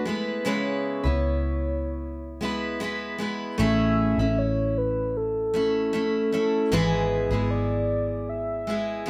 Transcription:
0.00 0.49 B4 medium
0.05 1.01 C#2 medium
0.05 0.44 G#3 medium
0.05 0.45 B3 medium
0.05 0.46 E4 medium
0.05 0.46 B4 medium
0.45 1.04 C#3 medium
0.45 1.05 G#3 medium
0.45 1.05 B3 medium
0.45 1.04 E4 medium
0.45 1.02 B4 medium
0.45 2.82 C#5 medium
1.03 3.55 C#2 medium
1.03 2.41 B3 soft
1.03 2.43 E4 soft
1.03 2.41 B4 soft
2.41 2.79 G#3 medium
2.41 2.80 B3 medium
2.41 2.81 E4 medium
2.41 2.82 B4 medium
2.80 3.17 G#3 medium
2.80 3.18 B3 medium
2.80 3.20 E4 medium
2.80 3.21 B4 medium
3.18 3.57 G#3 medium
3.18 3.59 B3 medium
3.18 3.58 E4 medium
3.18 3.60 B4 medium
3.58 4.14 A1 loud
3.58 4.17 A3 medium
3.58 4.18 C#4 medium
3.58 4.18 E4 medium
3.58 4.18 G#4 medium
3.58 4.40 E5 loud
4.18 6.68 A1 loud
4.18 5.54 C#4 soft
4.18 5.56 E4 soft
4.38 4.79 C#5 loud
4.78 5.18 B4 medium
5.17 6.33 A4 medium
5.54 5.92 A3 medium
5.54 5.93 C#4 medium
5.54 5.94 E4 medium
5.93 6.31 A3 medium
5.93 6.32 C#4 medium
5.93 6.34 E4 medium
6.32 6.72 A3 medium
6.32 6.72 C#4 medium
6.32 6.72 E4 medium
6.32 6.75 A4 medium
6.72 7.27 G#1 medium
6.72 7.31 G#2 medium
6.72 7.31 E3 medium
6.72 7.31 G#3 medium
6.72 7.31 B3 medium
6.72 7.31 E4 medium
6.72 7.29 G#4 loud
6.72 7.52 B4 loud
7.31 9.10 G#1 medium
7.31 8.66 G#3 soft
7.31 8.68 B3 soft
7.31 8.68 E4 soft
7.31 8.68 G#4 medium
7.50 8.31 D5 loud
8.29 9.10 E5 medium
8.67 9.04 G#3 medium
8.67 9.06 B3 medium
8.67 9.07 E4 medium
8.67 9.08 G#4 medium
9.06 9.10 G#3 medium

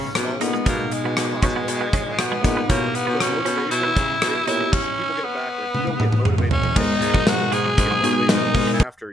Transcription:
0.00 0.66 B2 medium
0.00 0.40 B3 medium
0.00 0.11 C#4 medium
0.00 0.41 D#4 medium
0.00 0.41 G#4 medium
0.00 0.42 D#5 medium
0.15 0.34 B2 medium
0.15 muted clean electric guitar stroke soft
0.15 cross-stick loud
0.15 closed hi-hat medium
0.40 0.59 A#2 medium
0.40 0.56 B3 medium
0.40 0.65 B3 medium
0.40 0.56 D#4 medium
0.40 0.51 D#4 medium
0.40 0.57 G#4 medium
0.40 0.57 D#5 medium
0.40 closed hi-hat medium
0.53 0.63 G#3 medium
0.66 0.85 B2 medium
0.66 1.39 B2 medium
0.66 0.76 G#3 medium
0.66 0.94 A#3 medium
0.66 1.29 B3 medium
0.66 1.29 D#4 medium
0.66 1.29 G#4 medium
0.66 1.29 D#5 medium
0.66 kick loud
0.66 closed hi-hat medium
0.91 1.18 G#3 medium
0.91 muted clean electric guitar stroke soft
0.91 closed hi-hat medium
1.03 1.13 B2 medium
1.03 1.15 B3 medium
1.16 1.35 B2 medium
1.16 2.21 G#3 medium
1.16 muted clean electric guitar stroke soft
1.16 cross-stick medium
1.16 closed hi-hat medium
1.42 1.61 B2 medium
1.42 1.53 C#4 medium
1.42 kick medium
1.42 closed hi-hat medium
1.56 1.65 B3 medium
1.68 1.86 B2 medium
1.68 muted clean electric guitar stroke soft
1.68 closed hi-hat medium
1.81 1.90 B3 medium
1.93 2.03 C#4 medium
1.93 kick medium
1.93 closed hi-hat medium
2.18 2.37 B2 medium
2.18 2.71 B3 medium
2.18 cross-stick loud
2.18 closed hi-hat medium
2.32 2.41 G#3 medium
2.43 2.63 A#2 medium
2.43 2.59 B3 medium
2.43 2.60 D#4 medium
2.43 2.60 G#4 medium
2.43 2.60 D#5 medium
2.43 muted clean electric guitar stroke soft
2.43 kick medium
2.43 closed hi-hat medium
2.57 2.66 B3 medium
2.68 3.42 B2 medium
2.68 2.88 B2 medium
2.68 2.96 A#3 medium
2.68 3.31 B3 medium
2.68 2.79 C#4 medium
2.68 3.32 E4 medium
2.68 3.32 G4 medium
2.68 3.32 C#5 medium
2.68 kick medium
2.68 closed hi-hat medium
2.95 3.22 B3 medium
2.95 muted clean electric guitar stroke soft
2.95 closed hi-hat medium
3.07 3.17 B2 medium
3.07 3.17 B3 medium
3.20 3.39 B2 medium
3.20 3.70 C#4 medium
3.20 muted clean electric guitar stroke soft
3.20 cross-stick medium
3.20 closed hi-hat medium
3.45 3.64 B2 medium
3.45 3.55 C#4 medium
3.45 closed hi-hat medium
3.58 3.68 B3 medium
3.70 3.90 B2 loud
3.70 4.44 E4 loud
3.70 muted clean electric guitar stroke soft
3.70 closed hi-hat medium
3.83 3.93 B3 medium
3.96 4.15 C#3 medium
3.96 4.06 C#4 medium
3.96 kick medium
3.96 closed hi-hat medium
4.22 4.41 B2 loud
4.22 muted clean electric guitar stroke soft
4.22 cross-stick loud
4.22 closed hi-hat medium
4.47 4.66 A#2 medium
4.47 4.63 B3 medium
4.47 4.57 D#4 medium
4.47 4.63 E4 medium
4.47 4.74 E4 medium
4.47 4.63 G4 medium
4.47 4.63 C#5 medium
4.47 closed hi-hat medium
4.61 4.70 C#4 medium
4.72 5.26 C#4 loud
4.72 kick medium
4.72 crash medium
5.24 6.26 B3 medium
5.75 high tom medium
5.87 high tom soft
6.00 mid tom medium
6.12 mid tom medium
6.25 mid tom medium
6.38 mid tom medium
6.51 6.79 C#4 medium
6.51 floor tom medium
6.63 floor tom medium
6.76 6.95 G#2 medium
6.76 7.49 G#2 medium
6.76 8.83 B2 medium
6.76 7.38 G#3 medium
6.76 6.86 G#3 medium
6.76 7.39 B3 medium
6.76 7.39 D#4 medium
6.76 7.30 D#4 loud
6.76 8.83 G#4 medium
6.76 8.83 A#4 medium
6.76 7.39 A#4 medium
6.76 kick loud
6.76 crash medium
7.02 7.20 G#2 medium
7.02 muted clean electric guitar stroke soft
7.02 closed hi-hat medium
7.14 7.23 F#3 medium
7.14 kick medium
7.26 7.45 G#2 medium
7.26 7.55 F#4 medium
7.26 muted clean electric guitar stroke soft
7.26 snare loud
7.26 closed hi-hat medium
7.52 7.71 G#2 medium
7.52 7.62 G#3 medium
7.52 8.31 G#4 loud
7.52 closed hi-hat medium
7.65 7.75 F#3 medium
7.78 7.96 G#2 medium
7.78 muted clean electric guitar stroke soft
7.78 kick medium
7.78 closed hi-hat medium
7.91 8.00 F#3 medium
8.03 8.22 B2 medium
8.03 8.34 G#3 medium
8.03 8.13 G#3 medium
8.03 8.35 B3 medium
8.03 8.35 D#4 medium
8.03 8.35 A#4 medium
8.03 closed hi-hat medium
8.29 8.47 G#2 medium
8.29 8.72 D#4 medium
8.29 muted clean electric guitar stroke soft
8.29 snare loud
8.29 closed hi-hat medium
8.54 8.73 G#2 medium
8.54 8.70 G#3 medium
8.54 8.64 A#3 medium
8.54 8.70 B3 medium
8.54 8.70 D#4 medium
8.54 8.71 A#4 medium
8.54 kick medium
8.54 open hi-hat medium
8.67 8.77 G#3 medium
8.73 8.81 E4 medium
8.79 8.83 G#2 loud
8.79 8.83 G#2 medium
8.79 8.83 G#3 medium
8.79 8.83 B3 medium
8.79 8.83 D#4 loud
8.79 8.83 D#4 medium
8.79 kick loud
8.79 closed hi-hat medium

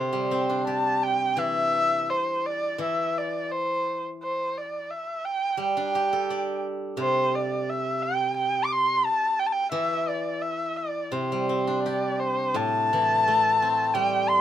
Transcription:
0.00 2.09 C3 soft
0.00 0.64 D3 medium
0.00 0.65 C5 medium
0.13 1.56 G3 soft
0.31 1.74 C4 soft
0.49 1.92 D4 soft
0.67 2.09 G4 soft
0.67 1.05 A5 medium
1.03 1.41 G5 medium
1.37 2.77 E3 soft
1.37 2.11 E5 loud
2.10 2.48 C5 medium
2.46 2.80 D5 medium
2.78 4.90 E3 soft
2.83 3.19 E5 medium
3.18 3.53 D5 medium
3.52 4.03 C5 medium
4.23 4.59 C5 medium
4.58 4.92 D5 medium
4.91 5.27 E5 medium
5.25 5.60 G5 medium
5.57 7.66 G3 soft
5.62 6.61 G5 medium
5.77 7.15 D4 soft
5.95 7.33 G4 soft
6.13 7.50 A4 soft
6.30 7.68 D5 soft
6.97 9.05 C3 medium
7.01 7.37 C5 medium
7.35 7.71 D5 medium
7.70 8.04 E5 medium
8.02 8.36 G5 medium
8.37 8.66 G5 medium
8.65 8.74 D6 medium
8.72 9.07 C6 medium
9.06 9.41 A5 medium
9.40 9.48 G5 medium
9.47 9.54 A5 medium
9.52 9.71 G5 medium
9.72 11.83 E3 medium
9.72 10.10 E5 medium
10.08 10.43 D5 medium
10.42 10.78 E5 medium
10.77 11.14 D5 medium
11.12 13.25 C3 soft
11.12 11.82 C5 medium
11.32 12.74 G3 soft
11.49 12.91 C4 soft
11.67 13.09 D4 soft
11.83 13.26 G4 soft
11.83 12.21 D5 medium
12.19 12.58 C5 medium
12.54 14.41 A2 soft
12.54 13.96 A5 loud
12.93 14.32 E3 soft
13.28 14.41 A3 soft
13.62 14.41 C4 soft
13.94 14.41 G3 medium
13.94 14.31 G5 medium
14.29 14.41 C6 loud

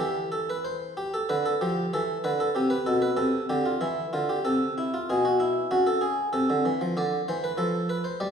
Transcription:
0.00 0.93 E3 medium
0.00 0.28 G4 medium
0.32 0.49 A4 medium
0.50 0.66 B4 medium
0.65 0.97 C5 medium
0.97 1.14 G4 medium
1.14 1.30 A4 medium
1.29 1.52 D3 medium
1.29 1.45 B4 medium
1.45 1.61 A4 medium
1.61 1.84 F3 medium
1.61 1.93 G4 medium
1.93 2.16 E3 medium
1.93 2.25 A4 medium
2.24 2.47 D3 medium
2.24 2.40 B4 medium
2.40 2.56 A4 medium
2.55 2.78 C3 medium
2.55 2.71 G4 medium
2.70 2.87 B4 medium
2.86 3.10 B2 medium
2.86 3.03 A4 medium
3.02 3.18 B4 medium
3.17 3.40 C3 medium
3.17 3.44 A4 medium
3.49 3.73 D3 medium
3.49 3.66 G4 medium
3.65 3.82 F4 medium
3.81 4.04 E3 medium
3.81 4.09 E4 medium
4.13 4.37 D3 medium
4.13 4.30 F4 medium
4.29 4.46 G4 medium
4.45 4.90 C3 medium
4.45 4.72 A4 medium
4.78 4.93 E4 medium
4.94 5.09 F4 medium
5.10 5.54 B2 medium
5.10 5.25 G#4 medium
5.25 5.40 F#4 medium
5.40 5.66 E4 medium
5.71 6.15 C#3 medium
5.71 5.86 F#4 medium
5.87 6.02 A4 medium
6.01 6.28 G#4 medium
6.33 6.48 C3 medium
6.33 6.64 A4 medium
6.50 6.64 D3 medium
6.65 6.80 E3 medium
6.81 6.96 F3 medium
6.97 7.19 D3 medium
6.97 7.28 D5 medium
7.28 7.50 E3 medium
7.28 7.43 C5 medium
7.44 7.59 B4 medium
7.57 8.02 F3 medium
7.57 7.89 A4 medium
7.89 8.05 B4 medium
8.04 8.20 C5 medium
8.20 8.31 G3 medium
8.20 8.31 D5 medium

